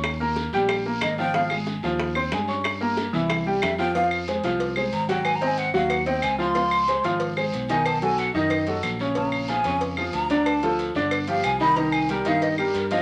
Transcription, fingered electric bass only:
X:1
M:4/4
L:1/8
Q:1/4=184
K:Ab
V:1 name="Fingered electric bass" clef=bass
E,,3 B,,,3 A,,,2- | A,,,3 E,,3 G,,2- | G,,3 C,,3 F,,2- | [K:Fm] F,,3 C,,3 A,,,2- |
A,,,3 E,,3 D,,2- | D,,3 A,,,3 =B,,,2- | =B,,,3 ^F,,3 _B,,,2- | B,,,3 F,,3 =D,,2- |
=D,,3 G,,,3 C,,2- | C,,3 G,,3 G,,2 |]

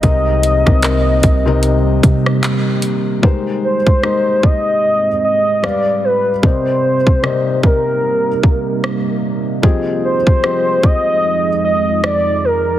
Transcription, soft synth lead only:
X:1
M:4/4
L:1/8
Q:"Swing 16ths" 1/4=75
K:Cm
V:1 name="Soft synth lead"
e6- e z | z c2 e2 e d =B | c3 B4 z | z c2 e2 e d B |]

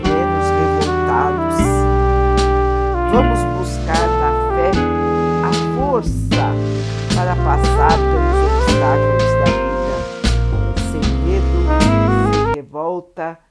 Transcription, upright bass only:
X:1
M:4/4
L:1/8
Q:"Swing" 1/4=77
K:Em
V:1 name="Upright bass" clef=bass
E,,4 B,,,4 | B,,,4 E,,2- (3E,, D,, ^G,,, | [K:Am] A,,,2 B,,,2 C,,2 A,,,2 | G,,, z (3_B,,, G,,, F,,, C,,2 ^G,,,2 |]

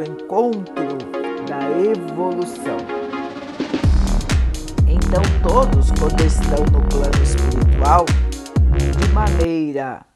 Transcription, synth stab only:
X:1
M:4/4
L:1/16
Q:"Swing 16ths" 1/4=127
K:Ebm
V:1 name="Synth stab"
z6 [DFA] z2 [DFA] [DFB]2 z [DFA]2 z | z6 [DFB] z [DFA]2 [DFA] z4 z | z16 | z16 |
z16 |]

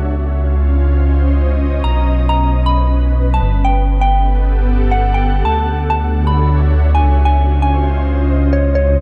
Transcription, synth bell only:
X:1
M:4/4
L:1/16
Q:"Swing 16ths" 1/4=133
K:C#dor
V:1 name="Synth bell"
z16 | a2 z2 a2 z b2 z4 =a2 z | =g2 z g2 z6 f z g2 z | =a2 z2 a2 z b2 z4 g2 z |
g2 z g2 z6 c z c2 z |]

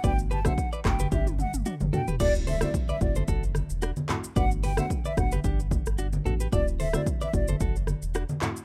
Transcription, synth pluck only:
X:1
M:4/4
L:1/16
Q:"Swing 16ths" 1/4=111
K:G
V:1 name="Synth pluck"
[A,B,DF]3 [A,B,DF] z2 [A,B,DF] z6 z [A,B,DF] z | [A,CEF]3 [A,CEF] z2 [A,CEF] z6 z [A,CEF] z | [A,B,DF]3 [A,B,DF] z2 [A,B,DF] z6 z [A,B,DF] z | [A,CEF]3 [A,CEF] z2 [A,CEF] z6 z [A,CEF] z |]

